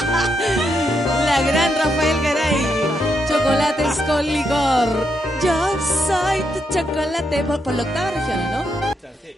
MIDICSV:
0, 0, Header, 1, 7, 480
1, 0, Start_track
1, 0, Key_signature, -3, "major"
1, 0, Tempo, 485830
1, 80, Time_signature, 4, 2, 24, 8
1, 8824, End_track
2, 0, Start_track
2, 0, Title_t, "Harmonica"
2, 0, Program_c, 0, 22
2, 0, Note_on_c, 0, 79, 112
2, 525, Note_off_c, 0, 79, 0
2, 569, Note_on_c, 0, 77, 96
2, 1011, Note_off_c, 0, 77, 0
2, 1050, Note_on_c, 0, 77, 114
2, 1446, Note_on_c, 0, 75, 98
2, 1461, Note_off_c, 0, 77, 0
2, 2003, Note_on_c, 0, 74, 96
2, 2017, Note_off_c, 0, 75, 0
2, 2314, Note_on_c, 0, 72, 85
2, 2329, Note_off_c, 0, 74, 0
2, 2486, Note_off_c, 0, 72, 0
2, 2491, Note_on_c, 0, 74, 87
2, 2972, Note_on_c, 0, 75, 92
2, 2986, Note_off_c, 0, 74, 0
2, 3253, Note_off_c, 0, 75, 0
2, 3259, Note_on_c, 0, 75, 111
2, 3707, Note_off_c, 0, 75, 0
2, 3936, Note_on_c, 0, 79, 108
2, 4068, Note_off_c, 0, 79, 0
2, 4231, Note_on_c, 0, 77, 104
2, 4884, Note_on_c, 0, 75, 89
2, 4899, Note_off_c, 0, 77, 0
2, 5190, Note_on_c, 0, 72, 78
2, 5205, Note_off_c, 0, 75, 0
2, 5354, Note_on_c, 0, 74, 85
2, 5369, Note_off_c, 0, 72, 0
2, 5661, Note_off_c, 0, 74, 0
2, 5683, Note_on_c, 0, 74, 76
2, 5839, Note_off_c, 0, 74, 0
2, 5870, Note_on_c, 0, 75, 86
2, 6777, Note_off_c, 0, 75, 0
2, 7594, Note_on_c, 0, 77, 84
2, 7760, Note_on_c, 0, 75, 91
2, 7774, Note_off_c, 0, 77, 0
2, 8067, Note_on_c, 0, 79, 104
2, 8082, Note_off_c, 0, 75, 0
2, 8530, Note_on_c, 0, 77, 92
2, 8545, Note_off_c, 0, 79, 0
2, 8701, Note_off_c, 0, 77, 0
2, 8707, Note_on_c, 0, 80, 109
2, 8824, Note_off_c, 0, 80, 0
2, 8824, End_track
3, 0, Start_track
3, 0, Title_t, "Violin section"
3, 0, Program_c, 1, 48
3, 388, Note_on_c, 1, 77, 83
3, 390, Note_on_c, 1, 65, 76
3, 528, Note_off_c, 1, 77, 0
3, 529, Note_off_c, 1, 65, 0
3, 554, Note_on_c, 1, 74, 119
3, 556, Note_on_c, 1, 62, 116
3, 1008, Note_off_c, 1, 74, 0
3, 1009, Note_off_c, 1, 62, 0
3, 1054, Note_on_c, 1, 63, 98
3, 1057, Note_on_c, 1, 75, 105
3, 1290, Note_off_c, 1, 63, 0
3, 1292, Note_off_c, 1, 75, 0
3, 1353, Note_on_c, 1, 77, 113
3, 1354, Note_on_c, 1, 65, 106
3, 1491, Note_off_c, 1, 65, 0
3, 1491, Note_off_c, 1, 77, 0
3, 1513, Note_on_c, 1, 67, 111
3, 1514, Note_on_c, 1, 79, 123
3, 1884, Note_off_c, 1, 67, 0
3, 1884, Note_off_c, 1, 79, 0
3, 2300, Note_on_c, 1, 77, 82
3, 2303, Note_on_c, 1, 65, 74
3, 2443, Note_off_c, 1, 77, 0
3, 2444, Note_off_c, 1, 65, 0
3, 2463, Note_on_c, 1, 62, 100
3, 2469, Note_on_c, 1, 74, 116
3, 2922, Note_off_c, 1, 62, 0
3, 2925, Note_off_c, 1, 74, 0
3, 2948, Note_on_c, 1, 63, 97
3, 2949, Note_on_c, 1, 75, 105
3, 3194, Note_off_c, 1, 63, 0
3, 3195, Note_off_c, 1, 75, 0
3, 3252, Note_on_c, 1, 65, 98
3, 3254, Note_on_c, 1, 77, 117
3, 3398, Note_off_c, 1, 65, 0
3, 3399, Note_off_c, 1, 77, 0
3, 3430, Note_on_c, 1, 67, 104
3, 3433, Note_on_c, 1, 79, 110
3, 3802, Note_off_c, 1, 67, 0
3, 3804, Note_off_c, 1, 79, 0
3, 3909, Note_on_c, 1, 70, 89
3, 3911, Note_on_c, 1, 82, 96
3, 7238, Note_off_c, 1, 70, 0
3, 7239, Note_off_c, 1, 82, 0
3, 7576, Note_on_c, 1, 72, 85
3, 7578, Note_on_c, 1, 84, 98
3, 8824, Note_off_c, 1, 72, 0
3, 8824, Note_off_c, 1, 84, 0
3, 8824, End_track
4, 0, Start_track
4, 0, Title_t, "Upright piano"
4, 0, Program_c, 2, 0
4, 74, Note_on_c, 2, 62, 85
4, 75, Note_on_c, 2, 65, 86
4, 76, Note_on_c, 2, 70, 108
4, 77, Note_on_c, 2, 58, 90
4, 269, Note_off_c, 2, 62, 0
4, 269, Note_off_c, 2, 65, 0
4, 269, Note_off_c, 2, 70, 0
4, 270, Note_off_c, 2, 58, 0
4, 376, Note_on_c, 2, 62, 71
4, 377, Note_on_c, 2, 58, 72
4, 377, Note_on_c, 2, 65, 69
4, 377, Note_on_c, 2, 70, 80
4, 492, Note_off_c, 2, 58, 0
4, 492, Note_off_c, 2, 62, 0
4, 492, Note_off_c, 2, 65, 0
4, 492, Note_off_c, 2, 70, 0
4, 560, Note_on_c, 2, 62, 66
4, 561, Note_on_c, 2, 58, 69
4, 561, Note_on_c, 2, 70, 84
4, 563, Note_on_c, 2, 65, 71
4, 751, Note_off_c, 2, 62, 0
4, 752, Note_off_c, 2, 58, 0
4, 752, Note_off_c, 2, 70, 0
4, 753, Note_off_c, 2, 65, 0
4, 864, Note_on_c, 2, 58, 83
4, 867, Note_on_c, 2, 65, 72
4, 868, Note_on_c, 2, 62, 73
4, 868, Note_on_c, 2, 67, 88
4, 975, Note_off_c, 2, 58, 0
4, 977, Note_off_c, 2, 62, 0
4, 977, Note_off_c, 2, 65, 0
4, 977, Note_off_c, 2, 67, 0
4, 1035, Note_on_c, 2, 67, 88
4, 1038, Note_on_c, 2, 63, 92
4, 1040, Note_on_c, 2, 60, 99
4, 1041, Note_on_c, 2, 72, 109
4, 1229, Note_off_c, 2, 67, 0
4, 1230, Note_off_c, 2, 63, 0
4, 1231, Note_off_c, 2, 60, 0
4, 1232, Note_off_c, 2, 72, 0
4, 1349, Note_on_c, 2, 63, 69
4, 1351, Note_on_c, 2, 60, 71
4, 1352, Note_on_c, 2, 67, 66
4, 1352, Note_on_c, 2, 72, 82
4, 1458, Note_off_c, 2, 63, 0
4, 1459, Note_off_c, 2, 60, 0
4, 1459, Note_off_c, 2, 67, 0
4, 1459, Note_off_c, 2, 72, 0
4, 1521, Note_on_c, 2, 60, 71
4, 1524, Note_on_c, 2, 67, 67
4, 1525, Note_on_c, 2, 63, 68
4, 1526, Note_on_c, 2, 72, 85
4, 1712, Note_off_c, 2, 60, 0
4, 1713, Note_off_c, 2, 67, 0
4, 1714, Note_off_c, 2, 63, 0
4, 1714, Note_off_c, 2, 72, 0
4, 1818, Note_on_c, 2, 72, 78
4, 1820, Note_on_c, 2, 60, 77
4, 1820, Note_on_c, 2, 63, 70
4, 1820, Note_on_c, 2, 67, 72
4, 1932, Note_off_c, 2, 72, 0
4, 1933, Note_off_c, 2, 60, 0
4, 1933, Note_off_c, 2, 63, 0
4, 1933, Note_off_c, 2, 67, 0
4, 1990, Note_on_c, 2, 58, 93
4, 1993, Note_on_c, 2, 63, 84
4, 1994, Note_on_c, 2, 67, 83
4, 1995, Note_on_c, 2, 70, 113
4, 2186, Note_off_c, 2, 58, 0
4, 2187, Note_off_c, 2, 63, 0
4, 2188, Note_off_c, 2, 67, 0
4, 2189, Note_off_c, 2, 70, 0
4, 2302, Note_on_c, 2, 58, 80
4, 2302, Note_on_c, 2, 67, 65
4, 2305, Note_on_c, 2, 63, 65
4, 2305, Note_on_c, 2, 70, 81
4, 2414, Note_off_c, 2, 58, 0
4, 2414, Note_off_c, 2, 67, 0
4, 2415, Note_off_c, 2, 70, 0
4, 2416, Note_off_c, 2, 63, 0
4, 2481, Note_on_c, 2, 58, 73
4, 2482, Note_on_c, 2, 70, 78
4, 2483, Note_on_c, 2, 63, 67
4, 2484, Note_on_c, 2, 67, 66
4, 2671, Note_off_c, 2, 58, 0
4, 2672, Note_off_c, 2, 70, 0
4, 2673, Note_off_c, 2, 63, 0
4, 2673, Note_off_c, 2, 67, 0
4, 2787, Note_on_c, 2, 58, 85
4, 2787, Note_on_c, 2, 63, 70
4, 2788, Note_on_c, 2, 70, 89
4, 2789, Note_on_c, 2, 67, 72
4, 2897, Note_off_c, 2, 58, 0
4, 2897, Note_off_c, 2, 63, 0
4, 2897, Note_off_c, 2, 70, 0
4, 2898, Note_off_c, 2, 67, 0
4, 2961, Note_on_c, 2, 72, 98
4, 2965, Note_on_c, 2, 60, 101
4, 2965, Note_on_c, 2, 63, 87
4, 2967, Note_on_c, 2, 68, 83
4, 3152, Note_off_c, 2, 72, 0
4, 3153, Note_off_c, 2, 60, 0
4, 3154, Note_off_c, 2, 63, 0
4, 3155, Note_off_c, 2, 68, 0
4, 3265, Note_on_c, 2, 63, 60
4, 3267, Note_on_c, 2, 60, 73
4, 3268, Note_on_c, 2, 68, 64
4, 3268, Note_on_c, 2, 72, 80
4, 3376, Note_off_c, 2, 63, 0
4, 3377, Note_off_c, 2, 60, 0
4, 3377, Note_off_c, 2, 68, 0
4, 3377, Note_off_c, 2, 72, 0
4, 3437, Note_on_c, 2, 63, 64
4, 3439, Note_on_c, 2, 68, 64
4, 3440, Note_on_c, 2, 60, 75
4, 3442, Note_on_c, 2, 75, 82
4, 3630, Note_off_c, 2, 63, 0
4, 3631, Note_off_c, 2, 60, 0
4, 3631, Note_off_c, 2, 68, 0
4, 3632, Note_off_c, 2, 75, 0
4, 3738, Note_on_c, 2, 60, 88
4, 3738, Note_on_c, 2, 63, 80
4, 3739, Note_on_c, 2, 68, 76
4, 3741, Note_on_c, 2, 72, 96
4, 3852, Note_off_c, 2, 60, 0
4, 3852, Note_off_c, 2, 63, 0
4, 3853, Note_off_c, 2, 68, 0
4, 3854, Note_off_c, 2, 72, 0
4, 3915, Note_on_c, 2, 70, 88
4, 3916, Note_on_c, 2, 67, 77
4, 3917, Note_on_c, 2, 63, 75
4, 3918, Note_on_c, 2, 62, 83
4, 4109, Note_off_c, 2, 67, 0
4, 4109, Note_off_c, 2, 70, 0
4, 4110, Note_off_c, 2, 62, 0
4, 4110, Note_off_c, 2, 63, 0
4, 4218, Note_on_c, 2, 72, 73
4, 4219, Note_on_c, 2, 62, 64
4, 4219, Note_on_c, 2, 63, 62
4, 4221, Note_on_c, 2, 67, 57
4, 4333, Note_off_c, 2, 62, 0
4, 4333, Note_off_c, 2, 63, 0
4, 4333, Note_off_c, 2, 72, 0
4, 4334, Note_off_c, 2, 67, 0
4, 4397, Note_on_c, 2, 67, 57
4, 4398, Note_on_c, 2, 70, 70
4, 4399, Note_on_c, 2, 63, 59
4, 4402, Note_on_c, 2, 62, 65
4, 4590, Note_off_c, 2, 67, 0
4, 4591, Note_off_c, 2, 63, 0
4, 4591, Note_off_c, 2, 70, 0
4, 4592, Note_off_c, 2, 62, 0
4, 4705, Note_on_c, 2, 62, 70
4, 4708, Note_on_c, 2, 67, 66
4, 4709, Note_on_c, 2, 63, 69
4, 4709, Note_on_c, 2, 70, 74
4, 4816, Note_off_c, 2, 62, 0
4, 4818, Note_off_c, 2, 63, 0
4, 4818, Note_off_c, 2, 67, 0
4, 4818, Note_off_c, 2, 70, 0
4, 4872, Note_on_c, 2, 62, 82
4, 4872, Note_on_c, 2, 63, 81
4, 4874, Note_on_c, 2, 70, 91
4, 4878, Note_on_c, 2, 67, 78
4, 5068, Note_off_c, 2, 62, 0
4, 5068, Note_off_c, 2, 63, 0
4, 5069, Note_off_c, 2, 70, 0
4, 5071, Note_off_c, 2, 67, 0
4, 5173, Note_on_c, 2, 62, 67
4, 5174, Note_on_c, 2, 67, 59
4, 5174, Note_on_c, 2, 72, 69
4, 5175, Note_on_c, 2, 63, 61
4, 5291, Note_off_c, 2, 62, 0
4, 5291, Note_off_c, 2, 67, 0
4, 5291, Note_off_c, 2, 72, 0
4, 5292, Note_off_c, 2, 63, 0
4, 5351, Note_on_c, 2, 63, 65
4, 5352, Note_on_c, 2, 67, 63
4, 5352, Note_on_c, 2, 70, 74
4, 5353, Note_on_c, 2, 62, 65
4, 5547, Note_off_c, 2, 63, 0
4, 5548, Note_off_c, 2, 67, 0
4, 5548, Note_off_c, 2, 70, 0
4, 5549, Note_off_c, 2, 62, 0
4, 5644, Note_on_c, 2, 63, 64
4, 5650, Note_on_c, 2, 67, 65
4, 5651, Note_on_c, 2, 62, 65
4, 5653, Note_on_c, 2, 72, 72
4, 5766, Note_off_c, 2, 63, 0
4, 5769, Note_off_c, 2, 67, 0
4, 5770, Note_off_c, 2, 62, 0
4, 5771, Note_off_c, 2, 72, 0
4, 5823, Note_on_c, 2, 67, 77
4, 5824, Note_on_c, 2, 72, 93
4, 5827, Note_on_c, 2, 63, 86
4, 5828, Note_on_c, 2, 62, 91
4, 6024, Note_off_c, 2, 67, 0
4, 6025, Note_off_c, 2, 72, 0
4, 6026, Note_off_c, 2, 62, 0
4, 6026, Note_off_c, 2, 63, 0
4, 6130, Note_on_c, 2, 63, 59
4, 6133, Note_on_c, 2, 62, 70
4, 6134, Note_on_c, 2, 72, 75
4, 6137, Note_on_c, 2, 67, 61
4, 6249, Note_off_c, 2, 63, 0
4, 6251, Note_off_c, 2, 62, 0
4, 6251, Note_off_c, 2, 72, 0
4, 6253, Note_off_c, 2, 67, 0
4, 6307, Note_on_c, 2, 67, 60
4, 6310, Note_on_c, 2, 62, 63
4, 6310, Note_on_c, 2, 63, 63
4, 6312, Note_on_c, 2, 72, 74
4, 6506, Note_off_c, 2, 67, 0
4, 6507, Note_off_c, 2, 62, 0
4, 6507, Note_off_c, 2, 63, 0
4, 6509, Note_off_c, 2, 72, 0
4, 6610, Note_on_c, 2, 62, 85
4, 6611, Note_on_c, 2, 63, 78
4, 6612, Note_on_c, 2, 67, 78
4, 6614, Note_on_c, 2, 70, 99
4, 6730, Note_off_c, 2, 62, 0
4, 6730, Note_off_c, 2, 63, 0
4, 6731, Note_off_c, 2, 67, 0
4, 6732, Note_off_c, 2, 70, 0
4, 6797, Note_on_c, 2, 62, 108
4, 6797, Note_on_c, 2, 67, 99
4, 6799, Note_on_c, 2, 63, 93
4, 6803, Note_on_c, 2, 70, 109
4, 6991, Note_off_c, 2, 62, 0
4, 6991, Note_off_c, 2, 67, 0
4, 6992, Note_off_c, 2, 63, 0
4, 6994, Note_off_c, 2, 70, 0
4, 7100, Note_on_c, 2, 70, 85
4, 7101, Note_on_c, 2, 67, 70
4, 7103, Note_on_c, 2, 62, 82
4, 7103, Note_on_c, 2, 63, 69
4, 7215, Note_off_c, 2, 67, 0
4, 7215, Note_off_c, 2, 70, 0
4, 7216, Note_off_c, 2, 62, 0
4, 7216, Note_off_c, 2, 63, 0
4, 7282, Note_on_c, 2, 67, 72
4, 7283, Note_on_c, 2, 62, 80
4, 7283, Note_on_c, 2, 63, 76
4, 7286, Note_on_c, 2, 70, 93
4, 7474, Note_off_c, 2, 62, 0
4, 7474, Note_off_c, 2, 63, 0
4, 7474, Note_off_c, 2, 67, 0
4, 7476, Note_off_c, 2, 70, 0
4, 7586, Note_on_c, 2, 63, 68
4, 7586, Note_on_c, 2, 65, 67
4, 7587, Note_on_c, 2, 68, 87
4, 7590, Note_on_c, 2, 58, 54
4, 7630, Note_off_c, 2, 58, 0
4, 7645, Note_on_c, 2, 60, 77
4, 7945, Note_off_c, 2, 63, 0
4, 7945, Note_off_c, 2, 65, 0
4, 7945, Note_off_c, 2, 68, 0
4, 7974, Note_off_c, 2, 60, 0
4, 8062, Note_on_c, 2, 60, 70
4, 8063, Note_on_c, 2, 65, 59
4, 8064, Note_on_c, 2, 63, 64
4, 8066, Note_on_c, 2, 68, 69
4, 8176, Note_off_c, 2, 60, 0
4, 8176, Note_off_c, 2, 65, 0
4, 8177, Note_off_c, 2, 63, 0
4, 8178, Note_off_c, 2, 68, 0
4, 8239, Note_on_c, 2, 63, 60
4, 8239, Note_on_c, 2, 65, 61
4, 8241, Note_on_c, 2, 68, 69
4, 8244, Note_on_c, 2, 60, 65
4, 8432, Note_off_c, 2, 65, 0
4, 8433, Note_off_c, 2, 63, 0
4, 8433, Note_off_c, 2, 68, 0
4, 8435, Note_off_c, 2, 60, 0
4, 8546, Note_on_c, 2, 60, 67
4, 8546, Note_on_c, 2, 65, 67
4, 8548, Note_on_c, 2, 68, 87
4, 8549, Note_on_c, 2, 63, 66
4, 8658, Note_off_c, 2, 60, 0
4, 8658, Note_off_c, 2, 65, 0
4, 8659, Note_off_c, 2, 63, 0
4, 8659, Note_off_c, 2, 68, 0
4, 8720, Note_on_c, 2, 65, 84
4, 8721, Note_on_c, 2, 60, 83
4, 8721, Note_on_c, 2, 68, 93
4, 8722, Note_on_c, 2, 63, 79
4, 8824, Note_off_c, 2, 60, 0
4, 8824, Note_off_c, 2, 63, 0
4, 8824, Note_off_c, 2, 65, 0
4, 8824, Note_off_c, 2, 68, 0
4, 8824, End_track
5, 0, Start_track
5, 0, Title_t, "Clean electric guitar"
5, 0, Program_c, 3, 27
5, 552, Note_on_c, 3, 58, 86
5, 560, Note_on_c, 3, 62, 89
5, 565, Note_on_c, 3, 65, 89
5, 567, Note_on_c, 3, 70, 102
5, 688, Note_off_c, 3, 58, 0
5, 692, Note_off_c, 3, 62, 0
5, 694, Note_off_c, 3, 65, 0
5, 695, Note_off_c, 3, 70, 0
5, 1519, Note_on_c, 3, 55, 89
5, 1523, Note_on_c, 3, 63, 96
5, 1524, Note_on_c, 3, 60, 90
5, 1529, Note_on_c, 3, 67, 96
5, 1651, Note_off_c, 3, 55, 0
5, 1653, Note_off_c, 3, 63, 0
5, 1654, Note_off_c, 3, 60, 0
5, 1656, Note_off_c, 3, 67, 0
5, 2476, Note_on_c, 3, 55, 83
5, 2483, Note_on_c, 3, 58, 70
5, 2488, Note_on_c, 3, 63, 78
5, 2494, Note_on_c, 3, 67, 81
5, 2610, Note_off_c, 3, 55, 0
5, 2613, Note_off_c, 3, 58, 0
5, 2616, Note_off_c, 3, 63, 0
5, 2619, Note_off_c, 3, 67, 0
5, 3437, Note_on_c, 3, 56, 87
5, 3445, Note_on_c, 3, 60, 78
5, 3451, Note_on_c, 3, 63, 98
5, 3452, Note_on_c, 3, 68, 92
5, 3570, Note_off_c, 3, 56, 0
5, 3574, Note_off_c, 3, 60, 0
5, 3577, Note_off_c, 3, 63, 0
5, 3578, Note_off_c, 3, 68, 0
5, 4398, Note_on_c, 3, 55, 69
5, 4400, Note_on_c, 3, 58, 68
5, 4405, Note_on_c, 3, 62, 69
5, 4409, Note_on_c, 3, 67, 68
5, 4531, Note_off_c, 3, 55, 0
5, 4532, Note_off_c, 3, 58, 0
5, 4534, Note_off_c, 3, 62, 0
5, 4537, Note_off_c, 3, 67, 0
5, 5357, Note_on_c, 3, 55, 76
5, 5365, Note_on_c, 3, 58, 82
5, 5366, Note_on_c, 3, 62, 82
5, 5373, Note_on_c, 3, 67, 89
5, 5491, Note_off_c, 3, 55, 0
5, 5495, Note_off_c, 3, 58, 0
5, 5496, Note_off_c, 3, 62, 0
5, 5499, Note_off_c, 3, 67, 0
5, 6311, Note_on_c, 3, 55, 72
5, 6317, Note_on_c, 3, 58, 74
5, 6321, Note_on_c, 3, 62, 77
5, 6325, Note_on_c, 3, 67, 80
5, 6448, Note_off_c, 3, 55, 0
5, 6452, Note_off_c, 3, 58, 0
5, 6453, Note_off_c, 3, 62, 0
5, 6455, Note_off_c, 3, 67, 0
5, 7269, Note_on_c, 3, 55, 75
5, 7277, Note_on_c, 3, 58, 78
5, 7283, Note_on_c, 3, 62, 82
5, 7284, Note_on_c, 3, 67, 79
5, 7408, Note_off_c, 3, 55, 0
5, 7412, Note_off_c, 3, 58, 0
5, 7415, Note_off_c, 3, 62, 0
5, 7416, Note_off_c, 3, 67, 0
5, 8231, Note_on_c, 3, 56, 68
5, 8239, Note_on_c, 3, 60, 71
5, 8240, Note_on_c, 3, 65, 76
5, 8245, Note_on_c, 3, 68, 87
5, 8369, Note_off_c, 3, 56, 0
5, 8373, Note_off_c, 3, 60, 0
5, 8373, Note_off_c, 3, 65, 0
5, 8376, Note_off_c, 3, 68, 0
5, 8824, End_track
6, 0, Start_track
6, 0, Title_t, "Baritone saxophone"
6, 0, Program_c, 4, 67
6, 88, Note_on_c, 4, 46, 81
6, 327, Note_off_c, 4, 46, 0
6, 857, Note_on_c, 4, 41, 75
6, 1001, Note_off_c, 4, 41, 0
6, 1823, Note_on_c, 4, 43, 87
6, 1964, Note_off_c, 4, 43, 0
6, 1990, Note_on_c, 4, 39, 81
6, 2236, Note_off_c, 4, 39, 0
6, 2783, Note_on_c, 4, 41, 72
6, 2925, Note_off_c, 4, 41, 0
6, 3744, Note_on_c, 4, 43, 83
6, 3885, Note_off_c, 4, 43, 0
6, 3914, Note_on_c, 4, 39, 70
6, 4159, Note_off_c, 4, 39, 0
6, 4699, Note_on_c, 4, 41, 70
6, 4843, Note_off_c, 4, 41, 0
6, 5651, Note_on_c, 4, 43, 76
6, 5798, Note_off_c, 4, 43, 0
6, 5836, Note_on_c, 4, 39, 70
6, 6080, Note_off_c, 4, 39, 0
6, 6616, Note_on_c, 4, 41, 69
6, 6761, Note_off_c, 4, 41, 0
6, 7576, Note_on_c, 4, 43, 82
6, 7722, Note_off_c, 4, 43, 0
6, 7751, Note_on_c, 4, 44, 73
6, 7998, Note_off_c, 4, 44, 0
6, 8540, Note_on_c, 4, 46, 71
6, 8684, Note_off_c, 4, 46, 0
6, 8824, End_track
7, 0, Start_track
7, 0, Title_t, "Fingered electric bass"
7, 0, Program_c, 5, 33
7, 81, Note_on_c, 5, 34, 110
7, 311, Note_off_c, 5, 34, 0
7, 468, Note_on_c, 5, 34, 92
7, 537, Note_off_c, 5, 34, 0
7, 557, Note_on_c, 5, 41, 97
7, 788, Note_off_c, 5, 41, 0
7, 862, Note_on_c, 5, 46, 98
7, 997, Note_off_c, 5, 46, 0
7, 1035, Note_on_c, 5, 36, 116
7, 1267, Note_off_c, 5, 36, 0
7, 1342, Note_on_c, 5, 38, 104
7, 1592, Note_off_c, 5, 38, 0
7, 1821, Note_on_c, 5, 36, 108
7, 1889, Note_off_c, 5, 36, 0
7, 1912, Note_on_c, 5, 38, 76
7, 1979, Note_off_c, 5, 38, 0
7, 2006, Note_on_c, 5, 39, 98
7, 2233, Note_off_c, 5, 39, 0
7, 2402, Note_on_c, 5, 39, 87
7, 2465, Note_off_c, 5, 39, 0
7, 2485, Note_on_c, 5, 34, 88
7, 2713, Note_off_c, 5, 34, 0
7, 2790, Note_on_c, 5, 51, 100
7, 2922, Note_off_c, 5, 51, 0
7, 2966, Note_on_c, 5, 32, 118
7, 3078, Note_off_c, 5, 32, 0
7, 3115, Note_on_c, 5, 34, 84
7, 3228, Note_off_c, 5, 34, 0
7, 3350, Note_on_c, 5, 32, 81
7, 3418, Note_off_c, 5, 32, 0
7, 3442, Note_on_c, 5, 32, 97
7, 3556, Note_off_c, 5, 32, 0
7, 3743, Note_on_c, 5, 38, 99
7, 3877, Note_off_c, 5, 38, 0
7, 3924, Note_on_c, 5, 39, 85
7, 4152, Note_off_c, 5, 39, 0
7, 4217, Note_on_c, 5, 38, 77
7, 4354, Note_off_c, 5, 38, 0
7, 4396, Note_on_c, 5, 36, 84
7, 4696, Note_off_c, 5, 36, 0
7, 4787, Note_on_c, 5, 34, 79
7, 5087, Note_off_c, 5, 34, 0
7, 5178, Note_on_c, 5, 34, 74
7, 5315, Note_off_c, 5, 34, 0
7, 5353, Note_on_c, 5, 37, 100
7, 5587, Note_off_c, 5, 37, 0
7, 5659, Note_on_c, 5, 38, 90
7, 5796, Note_off_c, 5, 38, 0
7, 5828, Note_on_c, 5, 39, 89
7, 6064, Note_off_c, 5, 39, 0
7, 6141, Note_on_c, 5, 36, 79
7, 6508, Note_off_c, 5, 36, 0
7, 6621, Note_on_c, 5, 38, 84
7, 6988, Note_off_c, 5, 38, 0
7, 7097, Note_on_c, 5, 39, 85
7, 7235, Note_off_c, 5, 39, 0
7, 7268, Note_on_c, 5, 39, 94
7, 7504, Note_off_c, 5, 39, 0
7, 7576, Note_on_c, 5, 32, 96
7, 7945, Note_off_c, 5, 32, 0
7, 8052, Note_on_c, 5, 36, 78
7, 8192, Note_off_c, 5, 36, 0
7, 8230, Note_on_c, 5, 34, 89
7, 8532, Note_off_c, 5, 34, 0
7, 8625, Note_on_c, 5, 32, 83
7, 8824, Note_off_c, 5, 32, 0
7, 8824, End_track
0, 0, End_of_file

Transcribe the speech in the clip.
La gran Rafael Garay. Chocolates con licor. Yo soy tu chocolate. Por, por la octava región, ¿no? Ahí está, sí.